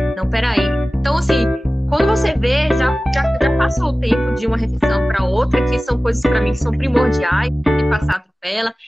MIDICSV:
0, 0, Header, 1, 3, 480
1, 0, Start_track
1, 0, Tempo, 354191
1, 1270, Time_signature, 4, 2, 24, 8
1, 11011, End_track
2, 0, Start_track
2, 0, Title_t, "Clean electric guitar"
2, 0, Program_c, 0, 27
2, 0, Note_on_c, 0, 62, 82
2, 0, Note_on_c, 0, 66, 76
2, 0, Note_on_c, 0, 74, 92
2, 157, Note_off_c, 0, 62, 0
2, 161, Note_off_c, 0, 66, 0
2, 164, Note_off_c, 0, 74, 0
2, 776, Note_on_c, 0, 62, 90
2, 782, Note_on_c, 0, 66, 77
2, 791, Note_on_c, 0, 74, 90
2, 1119, Note_off_c, 0, 62, 0
2, 1123, Note_off_c, 0, 66, 0
2, 1124, Note_off_c, 0, 74, 0
2, 1752, Note_on_c, 0, 64, 86
2, 1753, Note_on_c, 0, 67, 76
2, 1761, Note_on_c, 0, 72, 93
2, 2086, Note_off_c, 0, 64, 0
2, 2088, Note_off_c, 0, 67, 0
2, 2091, Note_off_c, 0, 72, 0
2, 2704, Note_on_c, 0, 64, 85
2, 2709, Note_on_c, 0, 67, 77
2, 2714, Note_on_c, 0, 72, 89
2, 3044, Note_off_c, 0, 64, 0
2, 3046, Note_off_c, 0, 67, 0
2, 3048, Note_off_c, 0, 72, 0
2, 3664, Note_on_c, 0, 64, 80
2, 3665, Note_on_c, 0, 67, 73
2, 3670, Note_on_c, 0, 72, 87
2, 3904, Note_off_c, 0, 64, 0
2, 3909, Note_on_c, 0, 81, 69
2, 4004, Note_off_c, 0, 67, 0
2, 4007, Note_off_c, 0, 72, 0
2, 4133, Note_off_c, 0, 81, 0
2, 4149, Note_on_c, 0, 79, 64
2, 4374, Note_off_c, 0, 79, 0
2, 4392, Note_on_c, 0, 76, 65
2, 4611, Note_off_c, 0, 76, 0
2, 4616, Note_on_c, 0, 74, 72
2, 4620, Note_on_c, 0, 64, 81
2, 4625, Note_on_c, 0, 67, 79
2, 4627, Note_on_c, 0, 72, 88
2, 4847, Note_off_c, 0, 74, 0
2, 4860, Note_on_c, 0, 76, 63
2, 4961, Note_off_c, 0, 64, 0
2, 4964, Note_off_c, 0, 72, 0
2, 4965, Note_off_c, 0, 67, 0
2, 5089, Note_off_c, 0, 76, 0
2, 5579, Note_on_c, 0, 62, 83
2, 5585, Note_on_c, 0, 66, 74
2, 5593, Note_on_c, 0, 71, 95
2, 5922, Note_off_c, 0, 62, 0
2, 5925, Note_off_c, 0, 66, 0
2, 5927, Note_off_c, 0, 71, 0
2, 6539, Note_on_c, 0, 62, 80
2, 6547, Note_on_c, 0, 66, 81
2, 6552, Note_on_c, 0, 74, 96
2, 6882, Note_off_c, 0, 62, 0
2, 6886, Note_off_c, 0, 66, 0
2, 6887, Note_off_c, 0, 74, 0
2, 7501, Note_on_c, 0, 62, 79
2, 7510, Note_on_c, 0, 66, 80
2, 7518, Note_on_c, 0, 71, 89
2, 7843, Note_off_c, 0, 62, 0
2, 7848, Note_off_c, 0, 66, 0
2, 7850, Note_off_c, 0, 71, 0
2, 8465, Note_on_c, 0, 62, 89
2, 8474, Note_on_c, 0, 66, 76
2, 8479, Note_on_c, 0, 71, 95
2, 8804, Note_off_c, 0, 62, 0
2, 8809, Note_off_c, 0, 66, 0
2, 8810, Note_off_c, 0, 71, 0
2, 9435, Note_on_c, 0, 62, 88
2, 9441, Note_on_c, 0, 66, 79
2, 9452, Note_on_c, 0, 69, 90
2, 9769, Note_off_c, 0, 62, 0
2, 9772, Note_off_c, 0, 66, 0
2, 9777, Note_off_c, 0, 69, 0
2, 10384, Note_on_c, 0, 62, 84
2, 10392, Note_on_c, 0, 66, 82
2, 10399, Note_on_c, 0, 69, 89
2, 10723, Note_off_c, 0, 62, 0
2, 10728, Note_off_c, 0, 66, 0
2, 10729, Note_off_c, 0, 69, 0
2, 11011, End_track
3, 0, Start_track
3, 0, Title_t, "Fingered electric bass"
3, 0, Program_c, 1, 33
3, 308, Note_on_c, 1, 35, 95
3, 693, Note_off_c, 1, 35, 0
3, 788, Note_on_c, 1, 35, 88
3, 1173, Note_off_c, 1, 35, 0
3, 1266, Note_on_c, 1, 36, 106
3, 2036, Note_off_c, 1, 36, 0
3, 2234, Note_on_c, 1, 36, 90
3, 2617, Note_off_c, 1, 36, 0
3, 2709, Note_on_c, 1, 36, 86
3, 3094, Note_off_c, 1, 36, 0
3, 3187, Note_on_c, 1, 36, 102
3, 3957, Note_off_c, 1, 36, 0
3, 4140, Note_on_c, 1, 36, 88
3, 4529, Note_off_c, 1, 36, 0
3, 4632, Note_on_c, 1, 36, 88
3, 5016, Note_off_c, 1, 36, 0
3, 5105, Note_on_c, 1, 35, 102
3, 5876, Note_off_c, 1, 35, 0
3, 6066, Note_on_c, 1, 35, 101
3, 6453, Note_off_c, 1, 35, 0
3, 6545, Note_on_c, 1, 35, 86
3, 6932, Note_off_c, 1, 35, 0
3, 7028, Note_on_c, 1, 35, 105
3, 7798, Note_off_c, 1, 35, 0
3, 8002, Note_on_c, 1, 35, 99
3, 8382, Note_off_c, 1, 35, 0
3, 8477, Note_on_c, 1, 35, 89
3, 8859, Note_off_c, 1, 35, 0
3, 8958, Note_on_c, 1, 38, 106
3, 9723, Note_off_c, 1, 38, 0
3, 9912, Note_on_c, 1, 38, 94
3, 10296, Note_off_c, 1, 38, 0
3, 10390, Note_on_c, 1, 38, 89
3, 10774, Note_off_c, 1, 38, 0
3, 10863, Note_on_c, 1, 38, 96
3, 11011, Note_off_c, 1, 38, 0
3, 11011, End_track
0, 0, End_of_file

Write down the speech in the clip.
Não, peraí. Então, assim, quando você vê, já, já, já passou o tempo de uma refeição para outra, que são coisas para mim que são primordiais, que se passar atropela.